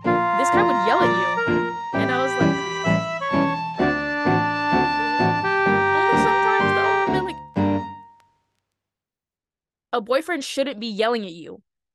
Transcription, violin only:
X:1
M:4/4
L:1/8
Q:1/4=128
K:Gm
V:1 name="Violin"
b8 | =b6 a2 | a8 | b4 c' b2 z |
b z6 z |]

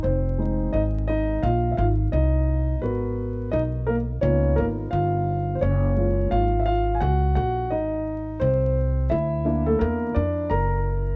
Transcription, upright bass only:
X:1
M:4/4
L:1/8
Q:"Swing 16ths" 1/4=86
K:Fphr
V:1 name="Upright bass" clef=bass
F,,,2 A,,,2 B,,, A,,, C,,2 | A,,,2 _C,,2 D,, A,,, =G,,,2 | G,,,2 A,,,2 D,, B,,, A,,,2 | C,,2 =D,,2 =E,, F,, G,,,2 |]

